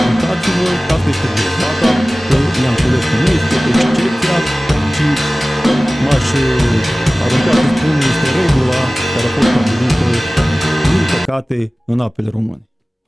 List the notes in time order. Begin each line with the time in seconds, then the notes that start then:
Already playing: A1
0.20 E2, ride
0.43 A1, ride
0.66 F#1, ride
0.89 F#1, kick, ride
1.13 F#1, ride
1.37 F#1, ride
1.60 F#1, ride
1.84 F#2, snare, ride
2.08 F#1, ride
2.31 E2, kick, ride
2.54 E1, ride
2.78 D#2, kick, ride
3.02 D#2, ride
3.27 D#2, kick, ride
3.50 D#2, snare, ride
3.74 D#2, snare, ride
3.98 A#2, ride
4.21 D#2, ride
4.45 C#2, ride
4.69 D2, kick, ride
4.93 D2, ride
5.16 D2, ride
5.41 D2, ride
5.64 D3, snare, ride
5.88 D2, ride
6.11 B2, kick, ride
6.35 B1, ride
6.59 A1, kick, ride
6.84 A1, ride
7.06 A1, kick, ride
7.30 A1, snare, ride
7.53 A1, snare, ride
7.77 E2, ride
8.01 A1, ride
8.25 F#1, ride
8.49 F#1, kick, ride
8.72 F#1, ride
8.96 F#1, ride
9.19 F#1, ride
9.42 F#2, snare, ride
9.66 F#1, ride
9.90 E2, kick, ride
10.13 E1, ride
10.37 D#2, kick, ride
10.61 D#2, ride
10.84 D#2, kick, ride
11.08 F2, ride